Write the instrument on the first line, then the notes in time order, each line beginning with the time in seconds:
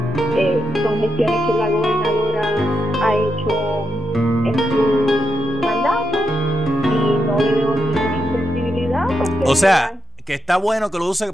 hollow-body jazz guitar
Already playing: B2 F3 G#3 D4 F4
0.15 D3 A#4
0.31 D#3 A#3 C#4
0.75 G#4
1.28 F4
1.84 F#4
2.05 A#4
2.43 G#4
2.57 G#2 D#3 C4 F#4
2.94 C5
3.50 A#4
4.15 A#2
4.54 C3
4.58 A#4
4.70 C#3 F3 C4 C#4
5.08 G#4
5.63 F4
6.13 G#4
6.28 D#3
6.66 C#3
6.83 C3 D#3 A#3 D#4 F#4
7.38 C#3 G#4
7.77 D#3
7.93 F2 F3 A3 D#4 A4
9.09 F2 G#3 D#4 G4
9.50 D#4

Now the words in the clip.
Eh, son gestiones que la gobernadora ha hecho en su mandato y no le veo ninguna insensibilidad porque o sea que está bueno que lo use